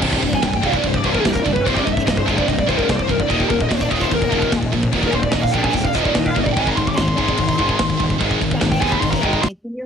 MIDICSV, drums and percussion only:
0, 0, Header, 1, 2, 480
1, 0, Start_track
1, 0, Key_signature, -3, "minor"
1, 0, Tempo, 408998
1, 22, Time_signature, 4, 2, 24, 8
1, 11132, End_track
2, 0, Start_track
2, 0, Title_t, "Drums"
2, 22, Note_on_c, 9, 49, 122
2, 22, Note_on_c, 9, 57, 80
2, 27, Note_on_c, 9, 36, 75
2, 139, Note_off_c, 9, 49, 0
2, 139, Note_off_c, 9, 57, 0
2, 145, Note_off_c, 9, 36, 0
2, 148, Note_on_c, 9, 36, 78
2, 265, Note_off_c, 9, 36, 0
2, 265, Note_on_c, 9, 36, 70
2, 265, Note_on_c, 9, 57, 58
2, 382, Note_off_c, 9, 57, 0
2, 383, Note_off_c, 9, 36, 0
2, 389, Note_on_c, 9, 36, 83
2, 501, Note_on_c, 9, 38, 102
2, 501, Note_on_c, 9, 57, 87
2, 506, Note_off_c, 9, 36, 0
2, 506, Note_on_c, 9, 36, 82
2, 618, Note_off_c, 9, 38, 0
2, 618, Note_off_c, 9, 57, 0
2, 624, Note_off_c, 9, 36, 0
2, 627, Note_on_c, 9, 36, 84
2, 744, Note_off_c, 9, 36, 0
2, 744, Note_on_c, 9, 36, 91
2, 744, Note_on_c, 9, 57, 63
2, 861, Note_off_c, 9, 36, 0
2, 861, Note_off_c, 9, 57, 0
2, 862, Note_on_c, 9, 36, 88
2, 979, Note_off_c, 9, 36, 0
2, 979, Note_on_c, 9, 57, 78
2, 982, Note_on_c, 9, 36, 80
2, 1096, Note_off_c, 9, 57, 0
2, 1100, Note_off_c, 9, 36, 0
2, 1103, Note_on_c, 9, 36, 94
2, 1217, Note_on_c, 9, 57, 65
2, 1221, Note_off_c, 9, 36, 0
2, 1222, Note_on_c, 9, 36, 84
2, 1334, Note_off_c, 9, 57, 0
2, 1339, Note_off_c, 9, 36, 0
2, 1344, Note_on_c, 9, 36, 85
2, 1462, Note_off_c, 9, 36, 0
2, 1468, Note_on_c, 9, 36, 82
2, 1471, Note_on_c, 9, 38, 119
2, 1471, Note_on_c, 9, 57, 73
2, 1586, Note_off_c, 9, 36, 0
2, 1589, Note_off_c, 9, 38, 0
2, 1589, Note_off_c, 9, 57, 0
2, 1590, Note_on_c, 9, 36, 84
2, 1707, Note_off_c, 9, 36, 0
2, 1711, Note_on_c, 9, 36, 84
2, 1715, Note_on_c, 9, 57, 60
2, 1828, Note_off_c, 9, 36, 0
2, 1831, Note_on_c, 9, 36, 82
2, 1832, Note_off_c, 9, 57, 0
2, 1948, Note_off_c, 9, 36, 0
2, 1953, Note_on_c, 9, 36, 90
2, 1965, Note_on_c, 9, 57, 77
2, 2071, Note_off_c, 9, 36, 0
2, 2072, Note_on_c, 9, 36, 79
2, 2083, Note_off_c, 9, 57, 0
2, 2190, Note_off_c, 9, 36, 0
2, 2195, Note_on_c, 9, 36, 78
2, 2207, Note_on_c, 9, 57, 49
2, 2312, Note_off_c, 9, 36, 0
2, 2313, Note_on_c, 9, 36, 80
2, 2324, Note_off_c, 9, 57, 0
2, 2431, Note_off_c, 9, 36, 0
2, 2431, Note_on_c, 9, 36, 77
2, 2441, Note_on_c, 9, 38, 104
2, 2441, Note_on_c, 9, 57, 69
2, 2548, Note_off_c, 9, 36, 0
2, 2552, Note_on_c, 9, 36, 84
2, 2559, Note_off_c, 9, 38, 0
2, 2559, Note_off_c, 9, 57, 0
2, 2669, Note_off_c, 9, 36, 0
2, 2675, Note_on_c, 9, 36, 91
2, 2689, Note_on_c, 9, 57, 55
2, 2792, Note_off_c, 9, 36, 0
2, 2794, Note_on_c, 9, 36, 90
2, 2806, Note_off_c, 9, 57, 0
2, 2912, Note_off_c, 9, 36, 0
2, 2913, Note_on_c, 9, 36, 84
2, 2926, Note_on_c, 9, 57, 68
2, 3030, Note_off_c, 9, 36, 0
2, 3034, Note_on_c, 9, 36, 80
2, 3044, Note_off_c, 9, 57, 0
2, 3151, Note_off_c, 9, 36, 0
2, 3154, Note_on_c, 9, 36, 83
2, 3166, Note_on_c, 9, 57, 53
2, 3272, Note_off_c, 9, 36, 0
2, 3272, Note_on_c, 9, 36, 78
2, 3283, Note_off_c, 9, 57, 0
2, 3389, Note_off_c, 9, 36, 0
2, 3394, Note_on_c, 9, 36, 90
2, 3398, Note_on_c, 9, 38, 105
2, 3398, Note_on_c, 9, 57, 84
2, 3511, Note_off_c, 9, 36, 0
2, 3513, Note_on_c, 9, 36, 83
2, 3516, Note_off_c, 9, 38, 0
2, 3516, Note_off_c, 9, 57, 0
2, 3630, Note_off_c, 9, 36, 0
2, 3630, Note_on_c, 9, 36, 85
2, 3639, Note_on_c, 9, 57, 54
2, 3747, Note_off_c, 9, 36, 0
2, 3752, Note_on_c, 9, 36, 75
2, 3756, Note_off_c, 9, 57, 0
2, 3869, Note_off_c, 9, 36, 0
2, 3872, Note_on_c, 9, 36, 89
2, 3881, Note_on_c, 9, 57, 78
2, 3989, Note_off_c, 9, 36, 0
2, 3990, Note_on_c, 9, 36, 78
2, 3999, Note_off_c, 9, 57, 0
2, 4106, Note_on_c, 9, 57, 60
2, 4108, Note_off_c, 9, 36, 0
2, 4109, Note_on_c, 9, 36, 85
2, 4224, Note_off_c, 9, 57, 0
2, 4226, Note_off_c, 9, 36, 0
2, 4231, Note_on_c, 9, 36, 83
2, 4348, Note_off_c, 9, 36, 0
2, 4352, Note_on_c, 9, 36, 88
2, 4359, Note_on_c, 9, 38, 114
2, 4359, Note_on_c, 9, 57, 87
2, 4469, Note_off_c, 9, 36, 0
2, 4471, Note_on_c, 9, 36, 86
2, 4477, Note_off_c, 9, 38, 0
2, 4477, Note_off_c, 9, 57, 0
2, 4589, Note_off_c, 9, 36, 0
2, 4590, Note_on_c, 9, 36, 94
2, 4596, Note_on_c, 9, 57, 60
2, 4708, Note_off_c, 9, 36, 0
2, 4709, Note_on_c, 9, 36, 93
2, 4714, Note_off_c, 9, 57, 0
2, 4826, Note_on_c, 9, 57, 76
2, 4827, Note_off_c, 9, 36, 0
2, 4829, Note_on_c, 9, 36, 91
2, 4943, Note_off_c, 9, 57, 0
2, 4946, Note_off_c, 9, 36, 0
2, 4951, Note_on_c, 9, 36, 87
2, 5068, Note_off_c, 9, 36, 0
2, 5071, Note_on_c, 9, 36, 80
2, 5076, Note_on_c, 9, 57, 57
2, 5189, Note_off_c, 9, 36, 0
2, 5189, Note_on_c, 9, 36, 71
2, 5194, Note_off_c, 9, 57, 0
2, 5307, Note_off_c, 9, 36, 0
2, 5307, Note_on_c, 9, 36, 84
2, 5312, Note_on_c, 9, 38, 123
2, 5312, Note_on_c, 9, 57, 89
2, 5425, Note_off_c, 9, 36, 0
2, 5429, Note_off_c, 9, 38, 0
2, 5429, Note_off_c, 9, 57, 0
2, 5429, Note_on_c, 9, 36, 82
2, 5547, Note_off_c, 9, 36, 0
2, 5550, Note_on_c, 9, 36, 77
2, 5556, Note_on_c, 9, 57, 65
2, 5667, Note_off_c, 9, 36, 0
2, 5669, Note_on_c, 9, 36, 83
2, 5673, Note_off_c, 9, 57, 0
2, 5780, Note_on_c, 9, 57, 82
2, 5785, Note_off_c, 9, 36, 0
2, 5785, Note_on_c, 9, 36, 85
2, 5898, Note_off_c, 9, 57, 0
2, 5901, Note_off_c, 9, 36, 0
2, 5901, Note_on_c, 9, 36, 86
2, 6011, Note_on_c, 9, 57, 49
2, 6019, Note_off_c, 9, 36, 0
2, 6021, Note_on_c, 9, 36, 74
2, 6129, Note_off_c, 9, 57, 0
2, 6139, Note_off_c, 9, 36, 0
2, 6140, Note_on_c, 9, 36, 80
2, 6240, Note_on_c, 9, 38, 108
2, 6240, Note_on_c, 9, 57, 81
2, 6256, Note_off_c, 9, 36, 0
2, 6256, Note_on_c, 9, 36, 94
2, 6357, Note_off_c, 9, 38, 0
2, 6357, Note_off_c, 9, 57, 0
2, 6374, Note_off_c, 9, 36, 0
2, 6377, Note_on_c, 9, 36, 81
2, 6494, Note_off_c, 9, 36, 0
2, 6496, Note_on_c, 9, 57, 64
2, 6500, Note_on_c, 9, 36, 76
2, 6613, Note_off_c, 9, 57, 0
2, 6617, Note_off_c, 9, 36, 0
2, 6619, Note_on_c, 9, 36, 92
2, 6725, Note_on_c, 9, 57, 76
2, 6737, Note_off_c, 9, 36, 0
2, 6737, Note_on_c, 9, 36, 80
2, 6843, Note_off_c, 9, 57, 0
2, 6854, Note_off_c, 9, 36, 0
2, 6861, Note_on_c, 9, 36, 80
2, 6977, Note_on_c, 9, 57, 55
2, 6978, Note_off_c, 9, 36, 0
2, 6981, Note_on_c, 9, 36, 80
2, 7094, Note_off_c, 9, 57, 0
2, 7099, Note_off_c, 9, 36, 0
2, 7105, Note_on_c, 9, 36, 79
2, 7217, Note_on_c, 9, 38, 120
2, 7217, Note_on_c, 9, 57, 88
2, 7222, Note_off_c, 9, 36, 0
2, 7223, Note_on_c, 9, 36, 83
2, 7334, Note_off_c, 9, 38, 0
2, 7334, Note_off_c, 9, 57, 0
2, 7340, Note_off_c, 9, 36, 0
2, 7346, Note_on_c, 9, 36, 80
2, 7462, Note_on_c, 9, 57, 59
2, 7464, Note_off_c, 9, 36, 0
2, 7467, Note_on_c, 9, 36, 78
2, 7580, Note_off_c, 9, 57, 0
2, 7584, Note_off_c, 9, 36, 0
2, 7585, Note_on_c, 9, 36, 76
2, 7702, Note_off_c, 9, 36, 0
2, 7708, Note_on_c, 9, 36, 83
2, 7708, Note_on_c, 9, 57, 76
2, 7825, Note_off_c, 9, 57, 0
2, 7826, Note_off_c, 9, 36, 0
2, 7828, Note_on_c, 9, 36, 78
2, 7945, Note_off_c, 9, 36, 0
2, 7949, Note_on_c, 9, 36, 77
2, 7952, Note_on_c, 9, 57, 52
2, 8066, Note_off_c, 9, 36, 0
2, 8066, Note_on_c, 9, 36, 80
2, 8069, Note_off_c, 9, 57, 0
2, 8183, Note_off_c, 9, 36, 0
2, 8187, Note_on_c, 9, 38, 108
2, 8187, Note_on_c, 9, 57, 82
2, 8189, Note_on_c, 9, 36, 83
2, 8304, Note_off_c, 9, 38, 0
2, 8304, Note_off_c, 9, 57, 0
2, 8306, Note_off_c, 9, 36, 0
2, 8308, Note_on_c, 9, 36, 85
2, 8422, Note_on_c, 9, 57, 67
2, 8425, Note_off_c, 9, 36, 0
2, 8428, Note_on_c, 9, 36, 83
2, 8539, Note_off_c, 9, 57, 0
2, 8545, Note_off_c, 9, 36, 0
2, 8549, Note_on_c, 9, 36, 96
2, 8655, Note_on_c, 9, 57, 82
2, 8667, Note_off_c, 9, 36, 0
2, 8667, Note_on_c, 9, 36, 80
2, 8772, Note_off_c, 9, 57, 0
2, 8785, Note_off_c, 9, 36, 0
2, 8785, Note_on_c, 9, 36, 82
2, 8898, Note_on_c, 9, 57, 61
2, 8903, Note_off_c, 9, 36, 0
2, 8908, Note_on_c, 9, 36, 76
2, 9015, Note_off_c, 9, 57, 0
2, 9025, Note_off_c, 9, 36, 0
2, 9025, Note_on_c, 9, 36, 75
2, 9142, Note_off_c, 9, 36, 0
2, 9145, Note_on_c, 9, 38, 115
2, 9145, Note_on_c, 9, 57, 98
2, 9148, Note_on_c, 9, 36, 97
2, 9262, Note_off_c, 9, 38, 0
2, 9262, Note_off_c, 9, 57, 0
2, 9266, Note_off_c, 9, 36, 0
2, 9270, Note_on_c, 9, 36, 91
2, 9385, Note_on_c, 9, 57, 59
2, 9387, Note_off_c, 9, 36, 0
2, 9389, Note_on_c, 9, 36, 90
2, 9502, Note_off_c, 9, 57, 0
2, 9507, Note_off_c, 9, 36, 0
2, 9508, Note_on_c, 9, 36, 78
2, 9626, Note_off_c, 9, 36, 0
2, 9631, Note_on_c, 9, 36, 90
2, 9632, Note_on_c, 9, 57, 76
2, 9749, Note_off_c, 9, 36, 0
2, 9750, Note_off_c, 9, 57, 0
2, 9752, Note_on_c, 9, 36, 81
2, 9869, Note_off_c, 9, 36, 0
2, 9874, Note_on_c, 9, 36, 80
2, 9883, Note_on_c, 9, 57, 59
2, 9991, Note_off_c, 9, 36, 0
2, 9991, Note_on_c, 9, 36, 88
2, 10001, Note_off_c, 9, 57, 0
2, 10107, Note_on_c, 9, 38, 105
2, 10107, Note_on_c, 9, 57, 79
2, 10108, Note_off_c, 9, 36, 0
2, 10110, Note_on_c, 9, 36, 87
2, 10225, Note_off_c, 9, 38, 0
2, 10225, Note_off_c, 9, 57, 0
2, 10227, Note_off_c, 9, 36, 0
2, 10230, Note_on_c, 9, 36, 90
2, 10345, Note_on_c, 9, 57, 59
2, 10348, Note_off_c, 9, 36, 0
2, 10352, Note_on_c, 9, 36, 89
2, 10463, Note_off_c, 9, 57, 0
2, 10469, Note_off_c, 9, 36, 0
2, 10469, Note_on_c, 9, 36, 93
2, 10586, Note_off_c, 9, 36, 0
2, 10589, Note_on_c, 9, 36, 88
2, 10595, Note_on_c, 9, 57, 81
2, 10707, Note_off_c, 9, 36, 0
2, 10712, Note_on_c, 9, 36, 86
2, 10713, Note_off_c, 9, 57, 0
2, 10829, Note_off_c, 9, 36, 0
2, 10835, Note_on_c, 9, 36, 86
2, 10841, Note_on_c, 9, 57, 56
2, 10950, Note_off_c, 9, 36, 0
2, 10950, Note_on_c, 9, 36, 77
2, 10958, Note_off_c, 9, 57, 0
2, 11068, Note_off_c, 9, 36, 0
2, 11071, Note_on_c, 9, 36, 93
2, 11074, Note_on_c, 9, 38, 127
2, 11074, Note_on_c, 9, 57, 84
2, 11132, Note_off_c, 9, 36, 0
2, 11132, Note_off_c, 9, 38, 0
2, 11132, Note_off_c, 9, 57, 0
2, 11132, End_track
0, 0, End_of_file